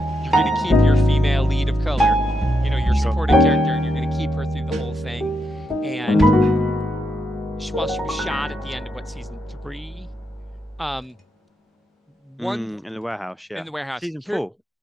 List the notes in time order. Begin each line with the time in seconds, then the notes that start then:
Already playing: D#2 G3 A#3 C#4 D#4 C#5 G#5
0.30 A#5, snare
0.34 F#5
0.70 G#1 C#3 F#3 B3 D#4, brush sweep
1.97 G#5, brush sweep, snare, hi-hat pedal
2.42 B1
2.86 C#2
3.29 D#2 D#3 G3 A#3 F#5 G5, brush sweep
3.33 C#4 C#5
4.71 A#4, brush sweep, snare, hi-hat pedal
5.21 G4
5.70 D#4, muted upright bass stroke
6.08 G#2
6.14 D#3
6.19 G#1 A#3 B5, kick, floor tom
6.26 B3
6.33 F#4
7.74 A#4
7.82 C#5
7.89 F#5
7.99 A#5
8.09 C#6
8.19 F#6
8.31 A#6